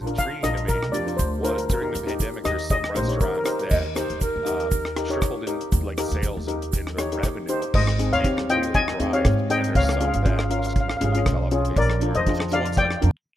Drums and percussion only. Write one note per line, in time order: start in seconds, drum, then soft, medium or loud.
0.07 closed hi-hat medium
0.18 kick medium
0.18 closed hi-hat medium
0.18 shaker medium
0.43 cross-stick medium
0.43 closed hi-hat medium
0.43 shaker medium
0.57 closed hi-hat medium
0.68 kick loud
0.68 closed hi-hat medium
0.68 shaker loud
0.83 cross-stick medium
0.94 closed hi-hat medium
0.94 shaker medium
1.07 closed hi-hat medium
1.07 shaker soft
1.19 kick medium
1.19 closed hi-hat medium
1.19 shaker medium
1.33 shaker soft
1.45 closed hi-hat medium
1.45 shaker medium
1.58 closed hi-hat medium
1.58 shaker soft
1.70 kick loud
1.70 closed hi-hat medium
1.70 shaker medium
1.95 closed hi-hat medium
1.95 shaker medium
2.08 closed hi-hat medium
2.08 shaker soft
2.20 kick medium
2.20 closed hi-hat medium
2.20 shaker medium
2.33 shaker soft
2.45 cross-stick medium
2.45 closed hi-hat medium
2.45 shaker medium
2.59 closed hi-hat medium
2.70 kick loud
2.70 closed hi-hat medium
2.70 shaker loud
2.84 cross-stick medium
2.84 shaker soft
2.96 closed hi-hat medium
2.96 shaker medium
3.09 closed hi-hat medium
3.09 shaker soft
3.20 kick medium
3.20 closed hi-hat medium
3.20 shaker medium
3.34 shaker soft
3.45 cross-stick medium
3.45 closed hi-hat medium
3.45 shaker medium
3.59 closed hi-hat medium
3.59 shaker soft
3.70 kick loud
3.70 crash medium
3.70 shaker medium
3.96 cross-stick medium
3.96 closed hi-hat medium
3.96 shaker medium
4.10 closed hi-hat medium
4.21 kick medium
4.21 closed hi-hat medium
4.21 shaker medium
4.46 closed hi-hat medium
4.46 shaker medium
4.60 closed hi-hat medium
4.71 kick loud
4.71 closed hi-hat medium
4.71 shaker medium
4.85 cross-stick medium
4.96 cross-stick medium
4.96 closed hi-hat medium
5.10 closed hi-hat medium
5.22 kick medium
5.22 cross-stick medium
5.22 closed hi-hat medium
5.22 shaker medium
5.47 closed hi-hat medium
5.47 shaker medium
5.61 closed hi-hat medium
5.72 kick loud
5.72 closed hi-hat medium
5.72 shaker medium
5.97 cross-stick medium
5.97 closed hi-hat medium
5.97 shaker medium
6.11 closed hi-hat medium
6.23 kick medium
6.23 closed hi-hat medium
6.23 shaker medium
6.48 closed hi-hat medium
6.62 closed hi-hat medium
6.73 kick medium
6.73 closed hi-hat medium
6.73 shaker medium
6.87 cross-stick medium
6.98 cross-stick medium
6.98 closed hi-hat medium
6.98 shaker medium
7.12 closed hi-hat medium
7.23 kick medium
7.23 cross-stick medium
7.23 closed hi-hat medium
7.23 shaker medium
7.48 closed hi-hat medium
7.48 shaker medium
7.62 closed hi-hat medium
7.74 kick loud
7.74 crash loud
7.87 cross-stick medium
7.99 closed hi-hat medium
8.13 closed hi-hat medium
8.24 kick medium
8.24 closed hi-hat medium
8.38 cross-stick medium
8.50 closed hi-hat medium
8.63 closed hi-hat medium
8.74 kick loud
8.74 closed hi-hat medium
8.88 cross-stick medium
9.00 closed hi-hat medium
9.13 closed hi-hat medium
9.25 kick medium
9.25 cross-stick loud
9.25 closed hi-hat medium
9.50 closed hi-hat medium
9.64 closed hi-hat medium
9.75 kick loud
9.75 closed hi-hat medium
9.89 cross-stick medium
10.01 closed hi-hat medium
10.14 closed hi-hat medium
10.26 kick medium
10.26 closed hi-hat medium
10.39 cross-stick medium
10.51 closed hi-hat medium
10.64 closed hi-hat medium
10.76 kick loud
10.76 closed hi-hat medium
10.89 cross-stick medium
11.01 closed hi-hat medium
11.15 closed hi-hat medium
11.26 kick medium
11.26 cross-stick medium
11.26 closed hi-hat medium
11.51 closed hi-hat medium
11.65 closed hi-hat medium
11.76 kick loud
11.76 closed hi-hat medium
11.90 cross-stick medium
12.01 closed hi-hat medium
12.15 closed hi-hat medium
12.26 kick medium
12.26 closed hi-hat medium
12.40 cross-stick medium
12.52 closed hi-hat medium
12.66 closed hi-hat medium
12.77 kick loud
12.77 closed hi-hat medium
12.90 cross-stick medium
13.02 closed hi-hat medium